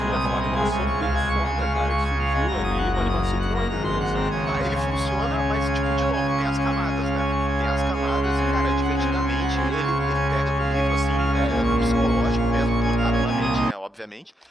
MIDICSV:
0, 0, Header, 1, 2, 480
1, 0, Start_track
1, 0, Key_signature, -5, "major"
1, 0, Tempo, 594059
1, 578, Time_signature, 3, 2, 24, 8
1, 2501, Tempo, 605449
1, 5861, Tempo, 590551
1, 11041, End_track
2, 0, Start_track
2, 0, Title_t, "Pipe organ"
2, 0, Program_c, 0, 19
2, 0, Note_on_c, 0, 36, 83
2, 0, Note_on_c, 0, 48, 85
2, 0, Note_on_c, 0, 56, 69
2, 0, Note_on_c, 0, 80, 77
2, 86, Note_off_c, 0, 56, 0
2, 87, Note_off_c, 0, 80, 0
2, 95, Note_on_c, 0, 87, 80
2, 204, Note_off_c, 0, 87, 0
2, 209, Note_on_c, 0, 80, 77
2, 320, Note_off_c, 0, 80, 0
2, 325, Note_on_c, 0, 75, 75
2, 438, Note_off_c, 0, 75, 0
2, 447, Note_on_c, 0, 56, 67
2, 448, Note_on_c, 0, 80, 79
2, 546, Note_off_c, 0, 48, 0
2, 547, Note_off_c, 0, 36, 0
2, 553, Note_off_c, 0, 56, 0
2, 553, Note_off_c, 0, 80, 0
2, 569, Note_on_c, 0, 49, 91
2, 570, Note_on_c, 0, 80, 86
2, 574, Note_on_c, 0, 37, 92
2, 680, Note_off_c, 0, 80, 0
2, 697, Note_on_c, 0, 85, 99
2, 804, Note_off_c, 0, 85, 0
2, 811, Note_on_c, 0, 77, 79
2, 920, Note_off_c, 0, 77, 0
2, 924, Note_on_c, 0, 56, 66
2, 927, Note_on_c, 0, 80, 79
2, 1036, Note_off_c, 0, 56, 0
2, 1038, Note_off_c, 0, 80, 0
2, 1043, Note_on_c, 0, 85, 75
2, 1156, Note_off_c, 0, 85, 0
2, 1166, Note_on_c, 0, 80, 73
2, 1278, Note_off_c, 0, 80, 0
2, 1281, Note_on_c, 0, 77, 63
2, 1395, Note_off_c, 0, 77, 0
2, 1405, Note_on_c, 0, 56, 67
2, 1407, Note_on_c, 0, 80, 79
2, 1517, Note_off_c, 0, 56, 0
2, 1519, Note_off_c, 0, 80, 0
2, 1532, Note_on_c, 0, 85, 76
2, 1642, Note_off_c, 0, 85, 0
2, 1648, Note_on_c, 0, 80, 77
2, 1759, Note_off_c, 0, 80, 0
2, 1773, Note_on_c, 0, 77, 67
2, 1882, Note_off_c, 0, 77, 0
2, 1888, Note_on_c, 0, 80, 77
2, 1889, Note_on_c, 0, 56, 70
2, 1981, Note_off_c, 0, 49, 0
2, 1984, Note_off_c, 0, 37, 0
2, 1994, Note_off_c, 0, 80, 0
2, 1995, Note_off_c, 0, 56, 0
2, 1999, Note_on_c, 0, 82, 88
2, 2000, Note_on_c, 0, 30, 94
2, 2001, Note_on_c, 0, 42, 89
2, 2115, Note_off_c, 0, 82, 0
2, 2128, Note_on_c, 0, 87, 95
2, 2240, Note_off_c, 0, 87, 0
2, 2246, Note_on_c, 0, 78, 79
2, 2359, Note_off_c, 0, 78, 0
2, 2375, Note_on_c, 0, 58, 64
2, 2378, Note_on_c, 0, 82, 67
2, 2485, Note_off_c, 0, 58, 0
2, 2487, Note_off_c, 0, 82, 0
2, 2496, Note_on_c, 0, 87, 73
2, 2604, Note_off_c, 0, 87, 0
2, 2613, Note_on_c, 0, 82, 66
2, 2722, Note_off_c, 0, 82, 0
2, 2738, Note_on_c, 0, 78, 59
2, 2845, Note_off_c, 0, 78, 0
2, 2862, Note_on_c, 0, 58, 59
2, 2864, Note_on_c, 0, 82, 71
2, 2940, Note_off_c, 0, 30, 0
2, 2941, Note_off_c, 0, 42, 0
2, 2958, Note_off_c, 0, 82, 0
2, 2962, Note_off_c, 0, 58, 0
2, 2971, Note_on_c, 0, 44, 75
2, 2973, Note_on_c, 0, 82, 66
2, 2974, Note_on_c, 0, 32, 83
2, 3082, Note_off_c, 0, 82, 0
2, 3092, Note_on_c, 0, 84, 78
2, 3202, Note_off_c, 0, 84, 0
2, 3220, Note_on_c, 0, 78, 65
2, 3327, Note_off_c, 0, 78, 0
2, 3336, Note_on_c, 0, 82, 70
2, 3338, Note_on_c, 0, 60, 62
2, 3441, Note_off_c, 0, 82, 0
2, 3442, Note_off_c, 0, 44, 0
2, 3442, Note_off_c, 0, 60, 0
2, 3444, Note_off_c, 0, 32, 0
2, 3460, Note_on_c, 0, 37, 75
2, 3461, Note_on_c, 0, 49, 73
2, 3461, Note_on_c, 0, 80, 74
2, 3570, Note_off_c, 0, 80, 0
2, 3578, Note_on_c, 0, 85, 78
2, 3689, Note_off_c, 0, 85, 0
2, 3697, Note_on_c, 0, 77, 62
2, 3809, Note_off_c, 0, 77, 0
2, 3815, Note_on_c, 0, 61, 56
2, 3816, Note_on_c, 0, 80, 64
2, 3928, Note_off_c, 0, 61, 0
2, 3929, Note_off_c, 0, 80, 0
2, 3936, Note_on_c, 0, 85, 67
2, 4050, Note_off_c, 0, 85, 0
2, 4060, Note_on_c, 0, 80, 58
2, 4172, Note_off_c, 0, 80, 0
2, 4182, Note_on_c, 0, 77, 56
2, 4293, Note_off_c, 0, 77, 0
2, 4307, Note_on_c, 0, 61, 55
2, 4312, Note_on_c, 0, 80, 61
2, 4416, Note_off_c, 0, 61, 0
2, 4419, Note_off_c, 0, 80, 0
2, 4429, Note_on_c, 0, 85, 68
2, 4538, Note_off_c, 0, 85, 0
2, 4545, Note_on_c, 0, 80, 60
2, 4656, Note_off_c, 0, 80, 0
2, 4666, Note_on_c, 0, 77, 66
2, 4776, Note_off_c, 0, 77, 0
2, 4785, Note_on_c, 0, 61, 57
2, 4785, Note_on_c, 0, 80, 69
2, 4881, Note_off_c, 0, 37, 0
2, 4881, Note_off_c, 0, 49, 0
2, 4888, Note_off_c, 0, 80, 0
2, 4890, Note_off_c, 0, 61, 0
2, 4901, Note_on_c, 0, 37, 81
2, 4901, Note_on_c, 0, 49, 76
2, 4904, Note_on_c, 0, 80, 63
2, 5014, Note_off_c, 0, 80, 0
2, 5021, Note_on_c, 0, 85, 79
2, 5131, Note_off_c, 0, 85, 0
2, 5141, Note_on_c, 0, 77, 63
2, 5250, Note_off_c, 0, 77, 0
2, 5259, Note_on_c, 0, 61, 58
2, 5264, Note_on_c, 0, 80, 64
2, 5369, Note_off_c, 0, 61, 0
2, 5372, Note_off_c, 0, 80, 0
2, 5377, Note_on_c, 0, 85, 56
2, 5487, Note_off_c, 0, 85, 0
2, 5500, Note_on_c, 0, 80, 61
2, 5608, Note_off_c, 0, 80, 0
2, 5617, Note_on_c, 0, 77, 56
2, 5726, Note_off_c, 0, 77, 0
2, 5736, Note_on_c, 0, 61, 56
2, 5737, Note_on_c, 0, 80, 66
2, 5844, Note_off_c, 0, 61, 0
2, 5844, Note_off_c, 0, 80, 0
2, 5849, Note_on_c, 0, 85, 64
2, 5961, Note_off_c, 0, 85, 0
2, 5970, Note_on_c, 0, 80, 57
2, 6082, Note_off_c, 0, 80, 0
2, 6100, Note_on_c, 0, 77, 64
2, 6208, Note_off_c, 0, 77, 0
2, 6222, Note_on_c, 0, 80, 67
2, 6223, Note_on_c, 0, 61, 58
2, 6304, Note_off_c, 0, 37, 0
2, 6304, Note_off_c, 0, 49, 0
2, 6325, Note_off_c, 0, 61, 0
2, 6325, Note_off_c, 0, 80, 0
2, 6343, Note_on_c, 0, 80, 76
2, 6344, Note_on_c, 0, 37, 69
2, 6347, Note_on_c, 0, 49, 75
2, 6450, Note_off_c, 0, 80, 0
2, 6455, Note_on_c, 0, 84, 76
2, 6567, Note_off_c, 0, 84, 0
2, 6590, Note_on_c, 0, 78, 66
2, 6695, Note_off_c, 0, 78, 0
2, 6704, Note_on_c, 0, 60, 52
2, 6705, Note_on_c, 0, 80, 62
2, 6812, Note_off_c, 0, 60, 0
2, 6813, Note_off_c, 0, 80, 0
2, 6828, Note_on_c, 0, 84, 63
2, 6935, Note_off_c, 0, 84, 0
2, 6947, Note_on_c, 0, 80, 60
2, 7055, Note_off_c, 0, 80, 0
2, 7068, Note_on_c, 0, 78, 54
2, 7175, Note_off_c, 0, 78, 0
2, 7188, Note_on_c, 0, 80, 60
2, 7190, Note_on_c, 0, 60, 58
2, 7295, Note_off_c, 0, 80, 0
2, 7296, Note_off_c, 0, 60, 0
2, 7308, Note_on_c, 0, 84, 65
2, 7415, Note_off_c, 0, 84, 0
2, 7433, Note_on_c, 0, 80, 61
2, 7538, Note_off_c, 0, 80, 0
2, 7549, Note_on_c, 0, 78, 67
2, 7656, Note_off_c, 0, 78, 0
2, 7667, Note_on_c, 0, 60, 56
2, 7671, Note_on_c, 0, 80, 69
2, 7756, Note_off_c, 0, 37, 0
2, 7758, Note_off_c, 0, 49, 0
2, 7769, Note_off_c, 0, 60, 0
2, 7771, Note_off_c, 0, 80, 0
2, 7789, Note_on_c, 0, 37, 84
2, 7791, Note_on_c, 0, 49, 82
2, 7791, Note_on_c, 0, 80, 68
2, 7897, Note_off_c, 0, 80, 0
2, 7897, Note_on_c, 0, 85, 85
2, 8008, Note_off_c, 0, 85, 0
2, 8025, Note_on_c, 0, 77, 65
2, 8133, Note_off_c, 0, 77, 0
2, 8140, Note_on_c, 0, 80, 60
2, 8142, Note_on_c, 0, 61, 57
2, 8251, Note_off_c, 0, 61, 0
2, 8251, Note_off_c, 0, 80, 0
2, 8264, Note_on_c, 0, 85, 62
2, 8373, Note_off_c, 0, 85, 0
2, 8390, Note_on_c, 0, 80, 65
2, 8496, Note_off_c, 0, 80, 0
2, 8510, Note_on_c, 0, 77, 58
2, 8616, Note_off_c, 0, 77, 0
2, 8623, Note_on_c, 0, 61, 58
2, 8627, Note_on_c, 0, 80, 69
2, 8732, Note_off_c, 0, 61, 0
2, 8735, Note_off_c, 0, 80, 0
2, 8744, Note_on_c, 0, 85, 74
2, 8853, Note_off_c, 0, 85, 0
2, 8865, Note_on_c, 0, 80, 65
2, 8973, Note_off_c, 0, 80, 0
2, 8988, Note_on_c, 0, 77, 71
2, 9096, Note_off_c, 0, 77, 0
2, 9112, Note_on_c, 0, 61, 62
2, 9114, Note_on_c, 0, 80, 72
2, 9197, Note_off_c, 0, 37, 0
2, 9198, Note_off_c, 0, 49, 0
2, 9213, Note_off_c, 0, 61, 0
2, 9214, Note_off_c, 0, 80, 0
2, 9232, Note_on_c, 0, 34, 93
2, 9232, Note_on_c, 0, 80, 80
2, 9234, Note_on_c, 0, 46, 93
2, 9338, Note_off_c, 0, 80, 0
2, 9357, Note_on_c, 0, 85, 89
2, 9461, Note_off_c, 0, 85, 0
2, 9476, Note_on_c, 0, 77, 76
2, 9580, Note_off_c, 0, 77, 0
2, 9598, Note_on_c, 0, 61, 61
2, 9599, Note_on_c, 0, 80, 78
2, 9701, Note_off_c, 0, 61, 0
2, 9701, Note_off_c, 0, 80, 0
2, 9716, Note_on_c, 0, 85, 70
2, 9820, Note_off_c, 0, 85, 0
2, 9836, Note_on_c, 0, 80, 70
2, 9940, Note_off_c, 0, 80, 0
2, 9960, Note_on_c, 0, 77, 62
2, 10062, Note_off_c, 0, 77, 0
2, 10075, Note_on_c, 0, 80, 74
2, 10076, Note_on_c, 0, 61, 66
2, 10178, Note_off_c, 0, 80, 0
2, 10179, Note_off_c, 0, 61, 0
2, 10199, Note_on_c, 0, 85, 71
2, 10301, Note_off_c, 0, 85, 0
2, 10322, Note_on_c, 0, 80, 79
2, 10422, Note_off_c, 0, 80, 0
2, 10446, Note_on_c, 0, 77, 72
2, 10544, Note_off_c, 0, 77, 0
2, 10568, Note_on_c, 0, 61, 74
2, 10569, Note_on_c, 0, 80, 82
2, 10633, Note_off_c, 0, 34, 0
2, 10634, Note_off_c, 0, 46, 0
2, 10660, Note_off_c, 0, 61, 0
2, 10660, Note_off_c, 0, 80, 0
2, 10681, Note_on_c, 0, 36, 93
2, 10682, Note_on_c, 0, 48, 91
2, 10687, Note_on_c, 0, 80, 85
2, 10783, Note_off_c, 0, 80, 0
2, 10807, Note_on_c, 0, 87, 100
2, 10903, Note_off_c, 0, 87, 0
2, 10918, Note_on_c, 0, 75, 87
2, 10919, Note_on_c, 0, 63, 81
2, 11018, Note_off_c, 0, 63, 0
2, 11018, Note_off_c, 0, 75, 0
2, 11041, Note_off_c, 0, 36, 0
2, 11041, Note_off_c, 0, 48, 0
2, 11041, End_track
0, 0, End_of_file